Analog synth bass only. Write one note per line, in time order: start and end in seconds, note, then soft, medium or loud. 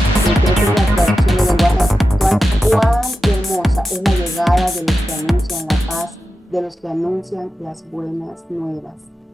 0.05 0.11 G#1 medium
0.15 0.22 G#1 loud
0.26 0.32 G#1 loud
0.46 0.52 G#1 medium
0.56 0.63 G#1 loud
0.67 0.73 G#2 medium
0.87 0.93 G#1 medium
0.98 1.04 G#1 loud
1.08 1.14 G#2 loud
1.28 1.35 G#1 medium
1.39 1.45 G#1 loud
1.49 1.55 G#1 medium
1.70 1.76 G#1 medium
1.80 1.86 G#1 loud
1.90 1.96 G#1 medium
2.11 2.17 G#1 medium
2.21 2.27 G#1 medium
2.31 2.37 G#2 medium
2.52 2.58 G#1 medium
2.62 2.68 G#1 loud
2.72 2.78 G#2 loud